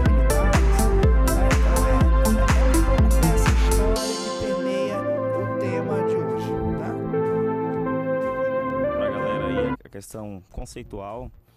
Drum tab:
CC |----------------|----------------|x---------------|----------------|
HH |--o---o---o---o-|--o---o--oo---o-|----------------|----------------|
CP |----x-------x---|----x-------x---|----------------|----------------|
BD |o---o---o---o---|o---o---o---o---|----------------|----------------|

CC |----------------|
HH |----------------|
CP |----------------|
BD |----------------|